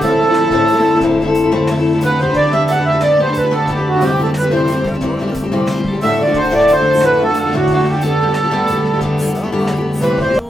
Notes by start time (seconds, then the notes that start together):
Already playing: D2 D3
0.02 A2 A3 C4 E4 A4
0.21 A3 C4 E4 A4
0.29 C4 E4 A4
0.44 C4 E4 A4
0.52 A2 A3 C4 E4 A4
0.71 A3 C4 E4 A4
0.79 C4 E4 A4
0.95 C4 E4 A4
1.02 A2 A3 C4 E4 A4
1.20 A3 C4 E4 A4
1.28 C4 E4 A4
1.43 C4 E4 A4
1.52 A2 A3 C4 E4 A4
1.69 A3 C4 E4 A4
1.78 C4 E4 A4
1.93 C4 E4 A4
2.02 B3 D4 G4 B4
2.20 B3 D4 G4 B4 C5
2.29 D4 G4 B4
2.36 D5
2.44 D4 G4 B4
2.53 B3 D4 G4 B4 E5
2.71 B3 D4 G4 B4 F#5
2.79 D4 G4 B4
2.86 E5
2.92 D4 G4 B4
3.02 B3 D4 G4 B4 D5
3.19 B3 D4 G4 B4 C5
3.28 D4 G4 B4
3.38 B4
3.43 D4 G4 B4
3.51 B3 D4 G4 A4 B4
3.69 B3 D4 G4 B4
3.77 D4 G4 B4
3.88 F#4
3.93 D4 G4 B4
4.01 C3 E3 G3 C4 G4
4.19 E3 G3 C4 G4 A4
4.27 G3 C4 G4
4.38 B4
4.43 G3 C4 G4
4.51 C3 E3 G3 C4 G4 C5
4.70 E3 G3 C4 G4
4.78 G3 C4 G4
4.94 G3 C4 G4
5.01 C3 E3 G3 C4 G4
5.21 E3 G3 C4 G4
5.28 G3 C4 G4
5.44 G3 C4 G4
5.52 C3 E3 G3 C4 G4
5.69 E3 G3 C4 G4
5.78 G3 C4 G4
5.93 G3 C4 G4
6.02 D2 A2 D3 A3 D4 F#4 E5
6.20 D3 A3 D4 F#4 D5
6.27 D3 A3 D4 F#4
6.37 C5
6.43 D3 A3 D4 F#4
6.51 D2 A2 D3 A3 D4 F#4 D5
6.70 D3 A3 D4 F#4 C5
6.79 D3 A3 D4 F#4
6.95 D3 A3 D4 F#4
7.02 D2 A2 D3 A3 D4 F#4 B4
7.20 D3 A3 D4 F#4 A4
7.28 D3 A3 D4 F#4
7.40 A4
7.46 D3 A3 D4 F#4
7.53 D2 A2 D3 A3 D4 F#4
7.72 D3 A3 D4 F#4
7.79 D3 A3 D4 F#4
7.89 G4
7.94 D3 A3 D4 F#4
8.03 D3 G3 B3 G4 A4
8.21 D3 G3 B3 G4
8.28 G3 B3 G4
8.44 G3 B3 G4
8.51 D3 G3 B3 G4
8.70 D3 G3 B3 G4
8.78 G3 B3 G4
8.93 G3 B3 G4
9.01 D3 G3 B3 G4
9.20 D3 G3 B3 G4
9.28 G3 B3 G4
9.43 G3 B3 G4
9.52 D3 G3 B3 G4
9.70 D3 G3 B3 G4
9.78 G3 B3 G4
9.94 G3 B3 G4
10.01 C3 E3 G3 C4 G4 B4
10.21 E3 G3 C4 G4 C5
10.29 G3 C4 G4